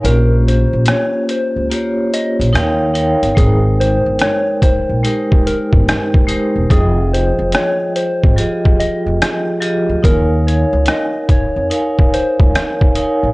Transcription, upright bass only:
X:1
M:4/4
L:1/16
Q:"Swing 16ths" 1/4=72
K:Bbdor
V:1 name="Upright bass" clef=bass
B,,,3 B,,, z3 D,, z3 B,,, E,,3 G,,, | A,,,3 G,,, z3 B,,, z3 G,,, z3 =E,,, | F,,,3 F,,, z3 A,,, z3 F,,, z3 =D,, | E,,3 D,, z3 F,, z3 D,, z3 =A,,, |]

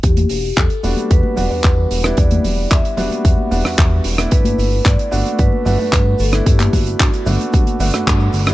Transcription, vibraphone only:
X:1
M:4/4
L:1/8
Q:1/4=112
K:Em
V:1 name="Vibraphone"
G2 z2 B4 | d2 e4- e z | B2 d2 B B2 A | G F6 z |]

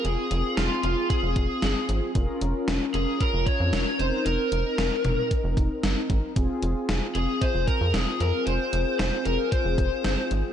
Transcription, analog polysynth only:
X:1
M:4/4
L:1/8
Q:1/4=114
K:Fm
V:1 name="Analog polysynth"
[CFA]8 | [DFB]6- [DFB] [CEB]- | [CEB]8 | [CFA]8- |
[CFA]8 |]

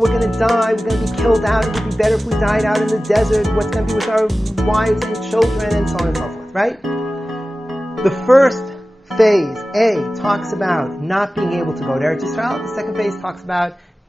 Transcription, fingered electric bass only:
X:1
M:4/4
L:1/16
Q:"Swing 16ths" 1/4=106
K:C#m
V:1 name="Fingered electric bass" clef=bass
B,,,4 z2 B,,,2 E,,2 D,,2 B,,,2 C,,2 | C,,3 z3 B,,,2 F,,,2 F,,,2 z2 A,,,2 | B,,,4 z2 B,,,2 E,,2 D,,2 z4 | z16 |
z16 | z16 |]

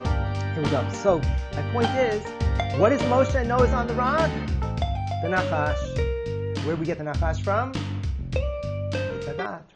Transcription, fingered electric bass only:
X:1
M:4/4
L:1/16
Q:1/4=101
K:Gm
V:1 name="Fingered electric bass" clef=bass
G,,,4 G,,,2 z F,,,2 z G,,,3 F,,,2 z | G,,,4 G,,,2 z C,, D,,2 D,,2 E,, D,, C,, A,,, | G,,,4 G,,,2 z F,,,2 z G,,,3 F,,,2 z | G,,,4 G,,,2 z F,,,2 z G,,,3 F,,,2 z |]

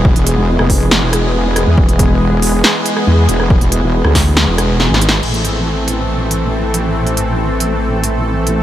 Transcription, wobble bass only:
X:1
M:4/4
L:1/16
Q:1/4=139
K:Am
V:1 name="Wobble bass" clef=bass
E,,, E,,,2 E,,,2 F,,,4 E,,,6 E,, | E,,,8 z4 E,,2 E,,,2- | E,,, E,,,2 E,,,2 D,,4 E,,,4 ^G,,,3 | A,,,16- |
A,,,16 |]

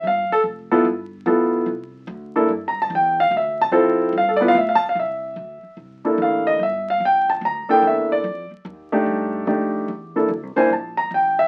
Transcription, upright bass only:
X:1
M:4/4
L:1/8
Q:"Swing" 1/4=146
K:Cmix
V:1 name="Upright bass" clef=bass
G,,, z F,,,2 G,,,2 A,,,2 | C,,2 D,,2 G,,2 E,,2 | D,,2 F,,2 G,,2 A,, z | C,,2 D,, z C,,2 A,,,2 |
G,,,2 B,,,2 D,, z E,,2 | F,, z _E,,2 G,,2 F,,2 | E,,2 (3D,, C,, B,,, B,,,2 A,,,2 |]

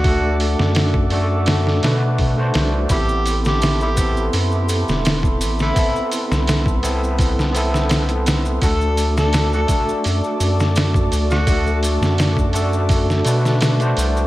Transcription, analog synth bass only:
X:1
M:4/4
L:1/16
Q:1/4=84
K:Dmix
V:1 name="Analog synth bass" clef=bass
D,,3 F,,6- F,, B,,4 C,,2 | A,,,8 F,,3 E,,,3 A,,,2 | z3 C,,12- C,, | D,,6 z2 F,, z F,,4 D,,2- |
D,,3 F,,6- F,, B,,4 C,,2 |]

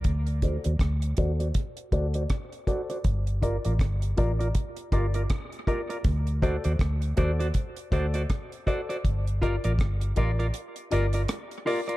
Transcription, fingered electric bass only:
X:1
M:4/4
L:1/16
Q:"Swing 16ths" 1/4=80
K:Gm
V:1 name="Fingered electric bass" clef=bass
D,,3 E,, D,,2 E,,2 z2 D,,2 z4 | G,,,3 A,,, G,,,2 A,,,2 z2 G,,,2 z4 | D,,3 E,, D,,2 E,,2 z2 D,,2 z4 | G,,,3 A,,, G,,,2 A,,,2 z2 G,,,2 z4 |]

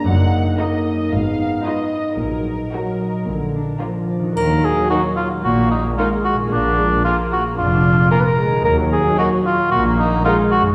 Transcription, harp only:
X:1
M:4/4
L:1/8
Q:1/4=112
K:Ebm
V:1 name="Harp"
[G,,B] E B e A,, E c e | B,, E B e B,, =D B =d | [E,EGB]8 | [B,,FAB]8 |
[E,EGB]8 |]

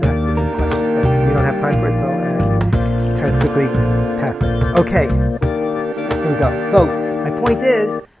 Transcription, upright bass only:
X:1
M:4/4
L:1/16
Q:"Swing 16ths" 1/4=89
K:Eb
V:1 name="Upright bass" clef=bass
E,,3 E,, z2 C,,2 z2 B,,,2 z2 A,,,2 | B,,,3 C,, z2 B,,,2 z2 B,,,2 z2 C,, z | z16 |]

